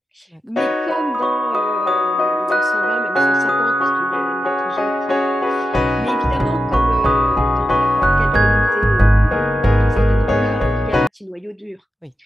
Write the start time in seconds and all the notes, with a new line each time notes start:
0.56 D#4 F#4 B4 C#5
0.88 D#4 F#4 B4 C#5 B5
1.15 D#6
1.21 D#4 F#4 B4 C#5 C#6
1.53 D#4 F#4 B4 D#5 D#6
1.86 D#4 F#4 B4 C#5 D#6
2.19 D#4 F#4 B4 D#5
2.50 D#4 F#4 B4 D#5 F#6
2.82 D#4 F#4 B4 D#5
3.15 C#3 C#4 F#4 G#4 C#5 F#6
3.47 C#4 F#4 G#4 B4 D#6
3.80 C#4 F#4 G#4 C#5 C#6
4.12 C#4 F#4 G#4 B4
4.45 C#4 F#4 G#4 C#5
4.77 C#4 F#4 G#4 D#5
5.09 C#4 F#4 G#4 C#5
5.42 C#4 F#4 G#4 B4
5.74 B1 C#4 D#4 F#4 B4
6.07 C#4 D#4 F#4 A#4 B5
6.24 B1
6.39 B1 C#4 D#4 F#4 G#4
6.71 A#1 C#4 D#4 F#4 B4 C#6
7.04 B1 C#4 D#4 F#4 B4 D#6
7.36 B1 C#4 D#4 F#4 G#4
7.69 B1 C#4 D#4 F#4 B4 C#6
8.01 F#1 C#4 D#4 F#4 C#5 F#6
8.33 G#1 B3 D#4 G#4 A#4 G#6
8.66 B3 D#4 G#4 A#4
8.83 G#1
8.99 G#1 B3 D#4 G#4 B4
9.31 F#1 B3 D#4 G#4 A#4
9.63 G#1 B3 D#4 G#4 A#4
9.96 G#1 B3 D#4 G#4 A#4
10.28 G#1 B3 D#4 G#4 C#5
10.60 A#1 B3 D#4 G#4 C#5
10.93 B1 C#3 F#3 B3 C#4 D#4 F#4 B4